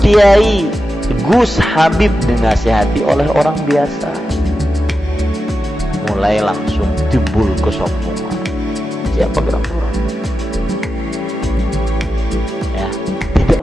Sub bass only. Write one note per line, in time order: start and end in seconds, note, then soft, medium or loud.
0.00 0.39 A1 medium
0.43 0.56 A1 medium
1.03 1.15 E1 medium
1.92 2.17 A1 loud
2.22 2.77 A1 medium
2.81 2.94 A1 medium
4.30 4.54 D2 loud
4.60 5.15 D2 medium
5.19 5.31 D2 loud
5.78 5.91 D1 medium
6.67 6.92 D2 loud
6.97 7.52 D2 medium
7.56 7.69 D2 medium
9.05 9.29 A1 loud
9.35 9.90 A1 medium
9.94 10.07 A1 medium
10.54 10.66 E1 medium
11.42 11.67 A1 medium
11.73 12.28 A1 medium
12.31 12.44 A1 medium
13.21 13.52 E1 medium
13.51 13.59 G1 loud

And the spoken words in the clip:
kiai, Gus Habib dinasihati oleh orang biasa. Mulai langsung timbul kesombongan. Siapa gerang tuh? Ya, tidak